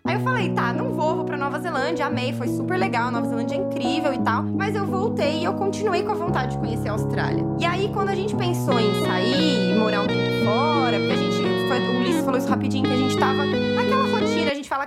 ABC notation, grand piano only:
X:1
M:6/8
L:1/8
Q:3/8=58
K:B
V:1 name="Grand piano"
z6 | z4 c f | z6 | z6 |
z6 | z6 | z6 |]
V:2 name="Grand piano" clef=bass
B,, F, D F2 B | A,, E, A, C2 E | G,, D, B, D2 G | C,, G,, C, E,2 G, |
B,, F, D F, D B,, | A,, E, F, A, F, C | G,, D, G, B, G, D |]